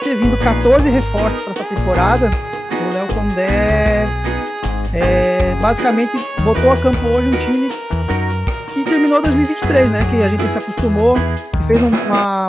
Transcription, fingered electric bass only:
\new Staff \with { instrumentName = "Fingered electric bass" } { \clef bass \time 4/4 \key gis \minor \tempo 4 = 78 r16 gis,,16 ais,,8 gis,,8. r8 ais,,16 b,,8 r4 | gis,,16 r16 b,,16 cis,16 b,,8. r16 gis,,8 gis,,16 r16 fis,,8 r8 | r16 dis,16 e,8 dis,8. r8 e,16 fis,8 r4 | e,16 r16 fis,16 gis,16 fis,8. r16 e,8 e,16 r16 dis,8 r8 | }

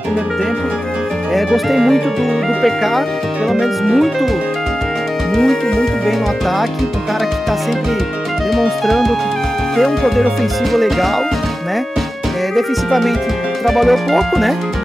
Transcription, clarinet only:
\new Staff \with { instrumentName = "Clarinet" } { \time 4/4 \key ees \mixolydian \tempo 4 = 113 r8 bes'8.~ bes'32 d''32 c''8 d''16 ees''16 d''8 f''8 d''16 des''16~ | des''8 f''4 ees''8. des''16 c''16 bes'8. des''16 c''16~ | c''8 f''4 ees''8. des''16 c''16 bes'8. des''16 c''16~ | c''8 r4 ees''8. des''16 c''16 bes'8. f''16 ees''16~ |
ees''8 aes''4 g''8. f''16 ees''16 des''8. des''16 c''16~ | c''8 f''8. ees''16 des''2 aes'16 bes'16~ | \key f \minor bes'8. c''4 d''8. f''4 aes'16 bes'16 | }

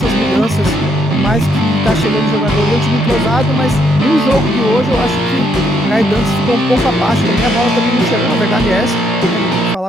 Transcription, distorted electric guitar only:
\new Staff \with { instrumentName = "Distorted electric guitar" } { \clef bass \time 4/4 \key g \minor \tempo 4 = 98 <c g c'>8 r16 <g, d>16 <g, d>16 <g, d>8 <f, c>16 r16 <g, d>16 <g, d g>8 r16 <d a d'>8 r16 | <g, d g>8. r16 <bes, f>16 <g, d>16 <g, d>16 <g, d>16 <g, d>8 <d a d'>8 <g, d>16 <g, d g>8 <g, d>16 | <bes, f bes>8. <g, d g>8. <c g>16 <g, d g>8. <c g c'>8 <bes, f bes>8 <g, d>16 <bes, f>16 | <bes, f bes>4 <bes, f bes>8 <bes, f bes>8 <bes, f bes>4 <bes, f bes>8 <bes, f bes>8 | }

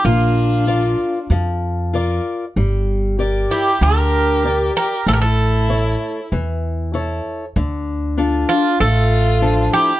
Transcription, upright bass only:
\new Staff \with { instrumentName = "Upright bass" } { \clef bass \time 4/4 \key d \minor \tempo 4 = 96 bes,,2 f,2 | g,,2 d,2 | a,,2 e,2 | d,2 a,,2 | }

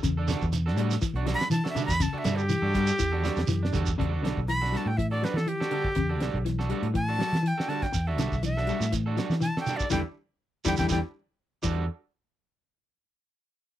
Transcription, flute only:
\new Staff \with { instrumentName = "Flute" } { \time 4/4 \key e \dorian \tempo 4 = 122 r2 \tuplet 3/2 { r4 b''8 a''8 e''8 b''8 } | \tuplet 3/2 { a''8 e''8 g'8~ } g'2~ g'8. r16 | r4 b''8 a''16 g''16 e''16 d''16 b'16 a'16 g'4~ | g'4 r4 a''4 g''8 a''16 g''16~ |
g''16 e''8. e''4 r4 \tuplet 3/2 { a''8 g''8 d''8 } | g''16 r4 r16 g''16 g''16 g''16 r4. r16 | r1 | }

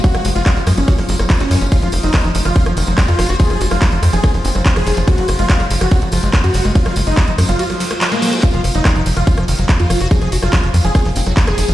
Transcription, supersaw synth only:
\new Staff \with { instrumentName = "Supersaw synth" } { \time 4/4 \key f \phrygian \tempo 4 = 143 ges'8 r16 f'8 r8 des'8 r4 des'8 r16 | f'8 r16 ees'8 r8 f'8 r4 f'8 r16 | aes'8 r16 f'8 r8 aes'8 r4 aes'8 r16 | ges'8 r16 f'8 r8 ges'8 r4 ges'8 r16 |
f'8 r16 ees'8 r8 f'8 r4 bes8 r16 | f'8 r16 ees'8 r8 f'8 r4 f'8 r16 | aes'8 r16 f'8 r8 aes'8 r4 aes'8 r16 | }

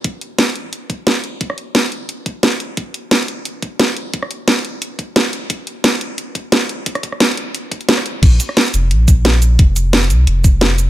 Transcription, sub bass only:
\new Staff \with { instrumentName = "Sub bass" } { \clef bass \time 4/4 \key ees \lydian \tempo 4 = 176 ees,,4. bes,,8 r2 | r4. aes,,8 r4. ees,,8 | bes,,8 r4 f,,8 bes,,2 | f,,4. c,8 f,,2 |
ees,,4. bes,,8 r2 | r4. aes,,8 r4 aes,,8 ees,8 | bes,,8 r4 f,,8 bes,,2 | f,,4. c,8 f,,2 | }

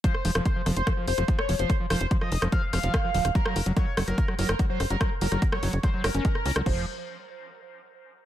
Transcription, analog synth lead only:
\new Staff \with { instrumentName = "Analog synth lead" } { \time 4/4 \key des \major \tempo 4 = 145 c''8 r8 c''8 r16 c''8 r16 c''8 r16 des''16 r16 c''16~ | c''16 r16 c''8 r16 ees''8 r16 f''16 r16 f''4~ f''16 r16 | bes'8 r8 des''8 r16 bes'8 r16 bes'8 r16 c''16 r16 bes'16~ | bes'16 r16 bes'8 r16 des''8 r16 c''16 r16 bes'4~ bes'16 r16 |
c''8 r2. r8 | }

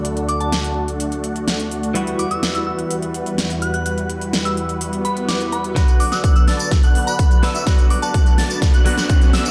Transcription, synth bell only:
\new Staff \with { instrumentName = "Synth bell" } { \time 4/4 \key b \minor \tempo 4 = 126 r8 d'''16 a''4 r2 r16 | r8 d'''16 e'''16 r16 e'''16 e'''16 r4. r16 fis'''16 fis'''16 | fis'''16 r4 e'''16 r4 b''16 r16 d'''16 r16 b''8 | r8 d'''16 e'''16 r16 e'''16 e'''16 r4 b''4 r16 |
r8 d'''16 a''4 r2 r16 | }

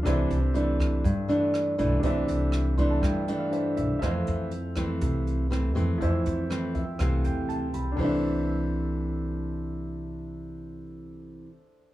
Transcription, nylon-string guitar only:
\new Staff \with { instrumentName = "Nylon-string guitar" } { \time 4/4 \key c \major \tempo 4 = 121 << { <e a d'>8 r8 <e a d'>4 r8 <e a d'>4 <e a d'>8 | <e a d'>4. <e a d'>4 <e a d'>4. | <e a c'>4 r8 <e a c'>4. <e a c'>8 <e a c'>8~ | <e a c'>4 <e a c'>8 r8 <e a c'>4. r8 |
<c e a d'>1~ | <c e a d'>1 | } \\ { c2 g,2 | c2 g,2 | f,2 c2 | f,2 c2 |
r1 | r1 | } >> }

